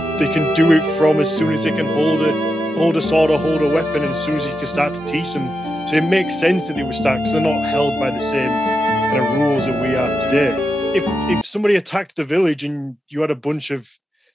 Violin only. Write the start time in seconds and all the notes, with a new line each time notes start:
Already playing: E5
0.88 D5
1.37 C#5
3.05 D5
5.04 G5
6.75 F5
8.19 E5
9.11 D5
9.58 E5
10.57 C#5
11.07 A#5